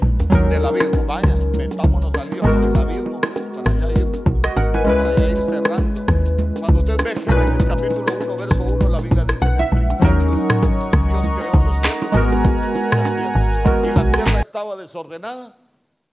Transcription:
0.02 log drum bass A#1, low conga
0.20 floor tom, high bongo, shaker
0.30 log drum bass D#2, synth keys F#3 C#4 D#4, kick, low conga, shaker
0.35 synth keys A#4
0.50 shaker
0.63 low bongo
0.80 cross-stick, low bongo, shaker
0.93 kick, high bongo, shaker
1.11 shaker
1.23 log drum bass C#2, kick, cross-stick
1.41 shaker
1.54 low conga, shaker
1.71 high bongo, shaker
1.84 log drum bass C#2, kick, low bongo
2.02 shaker
2.14 cross-stick, high bongo, shaker
2.31 low bongo, shaker
2.42 log drum bass G#1, synth keys G#3 B3 F#4, low conga
2.47 synth keys A#4
2.62 high bongo, shaker
2.75 kick, low conga, shaker
2.93 shaker
3.06 low bongo
3.23 cross-stick, low bongo, shaker
3.36 high bongo, shaker
3.53 shaker
3.66 log drum bass G#1, cross-stick
3.83 shaker
3.96 kick, low conga, shaker
4.14 high bongo, shaker
4.26 log drum bass B1, kick, low bongo
4.44 synth keys F#4 D#5, cross-stick, shaker
4.56 log drum bass G#1, synth keys A#4 F#5, high bongo, shaker
4.74 synth keys B4 G#5, low bongo, shaker
4.85 log drum bass C#2, synth keys G#3 C#4 E4, low conga
4.90 synth keys B4
5.05 high bongo, shaker
5.17 kick, low conga, shaker
5.35 shaker
5.48 low bongo
5.65 cross-stick, low bongo, shaker
5.78 kick, high bongo, shaker
5.96 shaker
6.08 log drum bass D#2, kick, cross-stick
6.26 shaker
6.39 low conga, shaker
6.56 high bongo, shaker
6.69 log drum bass C#2, kick, low bongo
6.87 shaker
6.99 cross-stick, high bongo, shaker
7.16 low bongo, shaker
7.27 log drum bass B1, synth keys A#2 C#4 D4, low conga
7.32 synth keys B4
7.37 synth keys D#4
7.47 high bongo, shaker
7.60 kick, low conga, shaker
7.78 shaker
7.90 low bongo, shaker
8.08 cross-stick, low bongo, shaker
8.21 high bongo, shaker
8.38 shaker
8.51 log drum bass A#1, kick, cross-stick, shaker
8.68 shaker
8.81 kick, low conga, shaker
8.99 high bongo, shaker
9.11 log drum bass A#1, kick, low bongo, shaker
9.29 cross-stick, shaker
9.41 log drum bass B1, synth keys F#5, high bongo, shaker
9.59 synth keys E5, low bongo, shaker
9.72 log drum bass A#1, low conga
9.89 high bongo, shaker
10.00 log drum bass D#2, synth keys F3 C#4 D#4, analog synth pad D#5 F#5 A#5 C#6, kick, low conga, shaker
10.05 synth keys F#3 A#4
10.20 shaker
10.32 open hi-hat, low bongo
10.50 cross-stick, mid tom, shaker
10.63 kick, high bongo, shaker
10.80 shaker
10.93 log drum bass C#2, kick, cross-stick
11.10 shaker
11.23 low conga, shaker
11.41 high bongo, shaker
11.54 log drum bass C#2, kick, low bongo
11.71 shaker
11.84 cross-stick, clap, high bongo, shaker
12.01 low bongo, shaker
12.12 log drum bass G#1, synth keys G#3 B3 F#4, analog synth pad G#5, low conga
12.17 synth keys A#4
12.32 high bongo, shaker
12.44 kick, low conga, shaker
12.62 shaker
12.75 open hi-hat, low bongo
12.92 cross-stick, mid tom, shaker
13.05 high bongo, shaker
13.23 shaker
13.35 log drum bass G#1
13.53 shaker
13.65 synth keys G#3 B3 F#4 A#4, kick, low conga, shaker
13.83 high bongo, shaker
13.96 log drum bass B1, kick, low bongo
14.14 cross-stick, shaker
14.26 log drum bass G#1, clap, high bongo, shaker

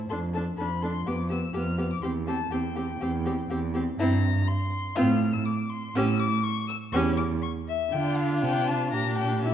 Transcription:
0.09 cello F2, viola D4, violin A4 C6
0.33 viola D4, violin A4 A5
0.58 cello F2, viola D4, violin A4 B5
0.82 viola D4, violin A4 C6
1.07 cello F2, viola B3, violin G4 D6
1.30 viola B3, violin G4 E6
1.54 cello F2, viola B3, violin G4 F6
1.78 viola B3, violin G4
1.93 violin D6
2.03 cello E2, viola C4, violin G4 C6
2.27 viola C4, violin G4 A5
2.51 cello E2, viola C4, violin G4 G5
2.76 viola C4, violin G4
3.01 cello E2, viola C4, violin G4
3.26 viola C4, violin G4
3.50 cello E2, viola C4, violin G4
3.74 viola C4, violin G4
3.99 cello G2, viola C4, violin E4 A#5
4.47 violin C6
4.96 cello A2, viola C4, violin F4 F6
5.33 violin E6
5.45 violin D6
5.70 violin C6
5.95 cello A2, viola C#4, violin G4 E6
6.19 violin D6
6.43 violin C#6
6.68 violin E6
6.92 cello E2, viola C#4, violin G4 C#6
7.17 violin D6
7.42 violin C#6
7.68 violin E5
7.92 cello D3, viola D4, violin F4 G5
8.17 violin F5
8.42 cello C3, violin G5
8.67 violin A5
8.92 cello A#2, viola D4, violin G4 A#5
9.17 violin G5
9.44 viola E4, violin E5

